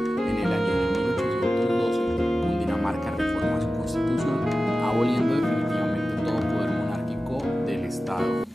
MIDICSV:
0, 0, Header, 1, 3, 480
1, 0, Start_track
1, 0, Tempo, 500417
1, 1354, Time_signature, 4, 2, 24, 8
1, 8095, End_track
2, 0, Start_track
2, 0, Title_t, "Alto saxophone"
2, 0, Program_c, 0, 65
2, 0, Note_on_c, 0, 66, 75
2, 171, Note_on_c, 0, 68, 76
2, 185, Note_off_c, 0, 66, 0
2, 402, Note_off_c, 0, 68, 0
2, 425, Note_on_c, 0, 70, 96
2, 1135, Note_on_c, 0, 66, 88
2, 1149, Note_off_c, 0, 70, 0
2, 1371, Note_on_c, 0, 65, 77
2, 1386, Note_off_c, 0, 66, 0
2, 1603, Note_off_c, 0, 65, 0
2, 1618, Note_on_c, 0, 65, 86
2, 2053, Note_off_c, 0, 65, 0
2, 2093, Note_on_c, 0, 65, 81
2, 2570, Note_on_c, 0, 63, 75
2, 2584, Note_off_c, 0, 65, 0
2, 2807, Note_on_c, 0, 61, 69
2, 2822, Note_off_c, 0, 63, 0
2, 3041, Note_off_c, 0, 61, 0
2, 3055, Note_on_c, 0, 63, 75
2, 3474, Note_off_c, 0, 63, 0
2, 3778, Note_on_c, 0, 64, 78
2, 4033, Note_on_c, 0, 66, 80
2, 4048, Note_off_c, 0, 64, 0
2, 4254, Note_off_c, 0, 66, 0
2, 4275, Note_on_c, 0, 68, 85
2, 4992, Note_on_c, 0, 64, 83
2, 5006, Note_off_c, 0, 68, 0
2, 5213, Note_on_c, 0, 63, 75
2, 5228, Note_off_c, 0, 64, 0
2, 5444, Note_off_c, 0, 63, 0
2, 5460, Note_on_c, 0, 63, 76
2, 5671, Note_off_c, 0, 63, 0
2, 5717, Note_on_c, 0, 63, 70
2, 5921, Note_off_c, 0, 63, 0
2, 5953, Note_on_c, 0, 63, 74
2, 6855, Note_off_c, 0, 63, 0
2, 7851, Note_on_c, 0, 66, 70
2, 8095, Note_off_c, 0, 66, 0
2, 8095, End_track
3, 0, Start_track
3, 0, Title_t, "Nylon-string guitar"
3, 0, Program_c, 1, 24
3, 0, Note_on_c, 1, 58, 68
3, 162, Note_on_c, 1, 61, 60
3, 166, Note_on_c, 1, 68, 60
3, 170, Note_on_c, 1, 72, 61
3, 369, Note_off_c, 1, 58, 0
3, 403, Note_on_c, 1, 53, 67
3, 600, Note_off_c, 1, 61, 0
3, 600, Note_off_c, 1, 68, 0
3, 603, Note_off_c, 1, 72, 0
3, 641, Note_on_c, 1, 61, 58
3, 646, Note_on_c, 1, 68, 64
3, 649, Note_on_c, 1, 72, 60
3, 1079, Note_off_c, 1, 61, 0
3, 1082, Note_off_c, 1, 68, 0
3, 1082, Note_off_c, 1, 72, 0
3, 1116, Note_on_c, 1, 61, 52
3, 1121, Note_on_c, 1, 68, 51
3, 1129, Note_on_c, 1, 72, 58
3, 1316, Note_off_c, 1, 61, 0
3, 1320, Note_off_c, 1, 68, 0
3, 1322, Note_off_c, 1, 72, 0
3, 1335, Note_off_c, 1, 53, 0
3, 1358, Note_on_c, 1, 58, 70
3, 1362, Note_on_c, 1, 61, 54
3, 1365, Note_on_c, 1, 72, 69
3, 1368, Note_on_c, 1, 68, 53
3, 2039, Note_off_c, 1, 61, 0
3, 2040, Note_off_c, 1, 68, 0
3, 2041, Note_off_c, 1, 72, 0
3, 2080, Note_on_c, 1, 61, 58
3, 2089, Note_on_c, 1, 68, 51
3, 2089, Note_on_c, 1, 72, 60
3, 2293, Note_off_c, 1, 58, 0
3, 2325, Note_on_c, 1, 53, 66
3, 2520, Note_off_c, 1, 61, 0
3, 2521, Note_off_c, 1, 68, 0
3, 2523, Note_off_c, 1, 72, 0
3, 2563, Note_on_c, 1, 61, 62
3, 2566, Note_on_c, 1, 68, 55
3, 2569, Note_on_c, 1, 72, 59
3, 3240, Note_off_c, 1, 61, 0
3, 3241, Note_off_c, 1, 68, 0
3, 3243, Note_off_c, 1, 72, 0
3, 3255, Note_off_c, 1, 53, 0
3, 3272, Note_on_c, 1, 46, 71
3, 3278, Note_on_c, 1, 56, 55
3, 3279, Note_on_c, 1, 52, 52
3, 3283, Note_on_c, 1, 63, 60
3, 3956, Note_off_c, 1, 52, 0
3, 3958, Note_off_c, 1, 56, 0
3, 3960, Note_off_c, 1, 63, 0
3, 4001, Note_on_c, 1, 52, 63
3, 4007, Note_on_c, 1, 56, 58
3, 4008, Note_on_c, 1, 63, 61
3, 4210, Note_off_c, 1, 46, 0
3, 4239, Note_on_c, 1, 46, 72
3, 4440, Note_off_c, 1, 52, 0
3, 4441, Note_off_c, 1, 56, 0
3, 4443, Note_off_c, 1, 63, 0
3, 4477, Note_on_c, 1, 52, 60
3, 4481, Note_on_c, 1, 56, 53
3, 4486, Note_on_c, 1, 63, 67
3, 4917, Note_off_c, 1, 52, 0
3, 4920, Note_off_c, 1, 56, 0
3, 4920, Note_off_c, 1, 63, 0
3, 4955, Note_on_c, 1, 52, 62
3, 4959, Note_on_c, 1, 56, 55
3, 4961, Note_on_c, 1, 63, 62
3, 5156, Note_off_c, 1, 52, 0
3, 5159, Note_off_c, 1, 56, 0
3, 5159, Note_off_c, 1, 63, 0
3, 5173, Note_off_c, 1, 46, 0
3, 5199, Note_on_c, 1, 46, 68
3, 5202, Note_on_c, 1, 52, 51
3, 5205, Note_on_c, 1, 56, 53
3, 5212, Note_on_c, 1, 63, 54
3, 5879, Note_off_c, 1, 52, 0
3, 5881, Note_off_c, 1, 56, 0
3, 5885, Note_off_c, 1, 63, 0
3, 5919, Note_on_c, 1, 52, 57
3, 5924, Note_on_c, 1, 56, 55
3, 5930, Note_on_c, 1, 63, 66
3, 6134, Note_off_c, 1, 46, 0
3, 6162, Note_on_c, 1, 46, 60
3, 6359, Note_off_c, 1, 52, 0
3, 6359, Note_off_c, 1, 56, 0
3, 6364, Note_off_c, 1, 63, 0
3, 6401, Note_on_c, 1, 52, 56
3, 6406, Note_on_c, 1, 56, 56
3, 6409, Note_on_c, 1, 63, 61
3, 7079, Note_off_c, 1, 52, 0
3, 7082, Note_off_c, 1, 56, 0
3, 7083, Note_off_c, 1, 63, 0
3, 7095, Note_off_c, 1, 46, 0
3, 7122, Note_on_c, 1, 47, 67
3, 7125, Note_on_c, 1, 51, 46
3, 7128, Note_on_c, 1, 58, 52
3, 7130, Note_on_c, 1, 61, 56
3, 7800, Note_off_c, 1, 51, 0
3, 7803, Note_off_c, 1, 58, 0
3, 7804, Note_off_c, 1, 61, 0
3, 7837, Note_on_c, 1, 51, 55
3, 7841, Note_on_c, 1, 58, 55
3, 7844, Note_on_c, 1, 61, 61
3, 8055, Note_off_c, 1, 47, 0
3, 8095, Note_off_c, 1, 51, 0
3, 8095, Note_off_c, 1, 58, 0
3, 8095, Note_off_c, 1, 61, 0
3, 8095, End_track
0, 0, End_of_file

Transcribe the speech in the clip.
En el año de 1812, Cundinamarca reforma su constitución, aboliendo definitivamente todo poder monárquico del Estado.